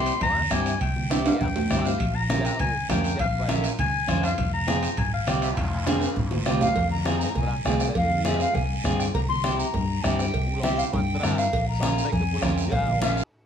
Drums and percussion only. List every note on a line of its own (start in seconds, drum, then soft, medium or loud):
0.06 high timbale medium
0.06 short guiro medium
0.21 bombo low medium
0.21 high conga soft
0.21 low conga medium
0.21 high timbale medium
0.21 long guiro medium
0.36 high conga medium
0.51 bombo low medium
0.51 bombo rim medium
0.51 high conga medium
0.51 high timbale medium
0.51 short guiro medium
0.66 bombo rim medium
0.66 high timbale medium
0.66 short guiro medium
0.81 bombo low medium
0.81 high conga soft
0.81 high timbale medium
0.81 long guiro medium
0.96 high conga medium
1.10 bombo rim medium
1.10 high conga medium
1.10 high timbale medium
1.10 short guiro medium
1.26 high timbale loud
1.26 short guiro medium
1.41 bombo low medium
1.41 high conga soft
1.41 low conga medium
1.41 high timbale medium
1.41 long guiro medium
1.56 low timbale medium
1.70 bombo low medium
1.70 bombo rim medium
1.70 high conga medium
1.70 short guiro medium
1.85 low timbale medium
1.85 short guiro medium
2.00 bombo low medium
2.00 high conga soft
2.00 high timbale medium
2.00 long guiro medium
2.30 bombo rim medium
2.30 high conga medium
2.30 high timbale medium
2.30 short guiro medium
2.45 high timbale medium
2.45 short guiro medium
2.59 bombo low medium
2.59 high conga soft
2.59 low conga medium
2.59 high timbale medium
2.59 long guiro medium
2.90 bombo low medium
2.90 bombo rim medium
2.90 high conga medium
2.90 low conga medium
2.90 high timbale medium
2.90 low timbale medium
2.90 short guiro medium
3.04 high timbale medium
3.04 short guiro medium
3.19 bombo low medium
3.19 high conga soft
3.19 low conga medium
3.19 high timbale medium
3.19 long guiro medium
3.49 bombo rim medium
3.49 high conga medium
3.49 high timbale medium
3.49 short guiro medium
3.64 high timbale medium
3.64 short guiro medium
3.79 bombo low medium
3.79 high conga soft
3.79 low conga medium
3.79 high timbale medium
3.79 long guiro medium
4.08 bombo low medium
4.08 bombo rim medium
4.08 high conga medium
4.08 low conga medium
4.08 high timbale medium
4.08 short guiro medium
4.23 bombo rim medium
4.23 high timbale medium
4.23 short guiro medium
4.38 bombo low medium
4.38 high conga soft
4.38 low conga medium
4.38 high timbale medium
4.38 long guiro medium
4.68 bombo rim medium
4.68 high conga medium
4.68 high timbale medium
4.68 short guiro medium
4.83 high timbale medium
4.83 short guiro medium
4.97 bombo low medium
4.97 high conga soft
4.97 low conga medium
4.97 high timbale medium
4.97 long guiro medium
5.27 bombo rim medium
5.27 high conga medium
5.27 high timbale medium
5.27 short guiro medium
5.42 bombo rim medium
5.42 high timbale medium
5.42 short guiro medium
5.57 bombo low medium
5.57 high conga soft
5.57 low conga medium
5.57 high timbale medium
5.57 long guiro medium
5.86 bombo rim medium
5.86 high conga loud
5.86 high timbale medium
5.86 short guiro medium
6.01 high timbale medium
6.01 short guiro medium
6.16 bombo low medium
6.16 high conga soft
6.16 low conga medium
6.16 long guiro medium
6.31 high conga medium
6.31 low timbale medium
6.46 bombo rim medium
6.46 high conga loud
6.46 low timbale medium
6.46 short guiro medium
6.61 low conga medium
6.61 low timbale medium
6.61 short guiro medium
6.76 bombo low medium
6.76 cowbell loud
6.76 high conga soft
6.76 long guiro medium
6.91 high conga medium
7.05 bombo rim medium
7.05 high conga loud
7.05 short guiro medium
7.21 short guiro medium
7.35 bombo low medium
7.35 cowbell medium
7.35 high conga soft
7.35 low conga medium
7.35 long guiro medium
7.65 bombo low medium
7.65 bombo rim medium
7.65 high conga medium
7.65 low timbale medium
7.65 short guiro medium
7.80 bombo rim medium
7.80 short guiro medium
7.95 bombo low medium
7.95 cowbell loud
7.95 high conga soft
7.95 long guiro medium
8.10 high conga medium
8.25 bombo rim medium
8.25 high conga loud
8.25 short guiro medium
8.40 short guiro medium
8.55 bombo low medium
8.55 cowbell medium
8.55 high conga soft
8.55 low conga medium
8.55 long guiro medium
8.84 bombo low medium
8.84 bombo rim medium
8.84 high conga medium
8.84 low conga medium
8.84 short guiro medium
9.00 bombo rim medium
9.00 short guiro medium
9.14 bombo low medium
9.14 cowbell loud
9.14 high conga soft
9.14 long guiro medium
9.29 high conga medium
9.44 bombo rim medium
9.44 high conga medium
9.44 short guiro medium
9.59 short guiro medium
9.74 bombo low medium
9.74 cowbell medium
9.74 high conga soft
9.74 low conga medium
9.74 long guiro medium
10.04 bombo low medium
10.04 bombo rim medium
10.04 high conga medium
10.04 short guiro medium
10.19 bombo rim medium
10.19 short guiro medium
10.34 bombo low medium
10.34 cowbell loud
10.34 high conga soft
10.34 long guiro medium
10.63 bombo rim medium
10.63 high conga medium
10.63 short guiro medium
10.79 short guiro medium
10.93 bombo low medium
10.93 cowbell medium
10.93 high conga soft
10.93 low conga medium
10.93 long guiro medium
11.23 bombo rim medium
11.23 high conga medium
11.23 short guiro medium
11.38 short guiro medium
11.53 bombo low medium
11.53 cowbell loud
11.53 high conga soft
11.53 long guiro medium
11.83 bombo rim medium
11.83 high conga medium
11.83 short guiro medium
11.98 short guiro medium
12.12 bombo low medium
12.12 cowbell medium
12.12 high conga soft
12.12 low conga medium
12.12 long guiro medium
12.43 bombo low medium
12.43 bombo rim medium
12.43 high conga medium
12.43 short guiro medium
12.58 short guiro medium
12.72 bombo low medium
12.72 cowbell loud
12.72 high conga soft
12.72 low conga medium
12.72 long guiro medium
12.87 high conga medium
13.02 bombo rim medium
13.02 high conga loud
13.02 short guiro medium
13.17 short guiro medium